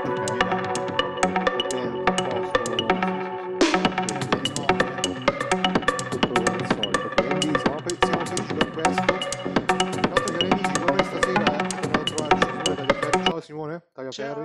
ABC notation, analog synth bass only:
X:1
M:4/4
L:1/16
Q:"Swing 16ths" 1/4=126
K:F#m
V:1 name="Analog synth bass" clef=bass
F,,, z2 F,,,2 z E,,, F,,,2 z F,, z4 F,,,- | F,,,2 z F,,,2 z E,,, F,,, z8 | F,,, z2 F,,,2 z E,,, F,,,2 z F,, z4 F,,,- | F,,,2 z F,,,2 z E,,, F,,, C,,2 F,,, z2 F,,,2 z |
F,,, z2 F,,,2 z E,,, F,,,2 z F,, z4 F,,,- | F,,,2 z F,,,2 z E,,, F,,, C,,2 F,,, z2 F,,,2 z | F,,, z2 F,,,2 z E,,, F,,,2 z F,, z4 F,,, |]